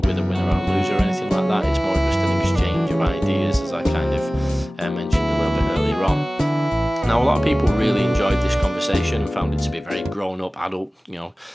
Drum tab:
CC |x---------------|----------------|----------------|----------------|
HH |--x-x-x-x-x-x-x-|x-x-x-x-x-x-x-x-|x-x-x-x-x-x-x-x-|x-x-x-x-x-x-x---|
SD |--------o-------|--------o-------|--------o-------|-----o--o-----o-|
FT |----------------|----------------|----------------|---------------o|
BD |o--o--o---------|o--o--o---------|o--o--o---------|o--o--o---------|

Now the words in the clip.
with a winner or a loser or anything like that. It's more just an exchange of ideas, as I kind of uh, mentioned a little bit earlier on. Now, a lot of people really enjoyed this conversation and found it to be very grown up, adult, you know,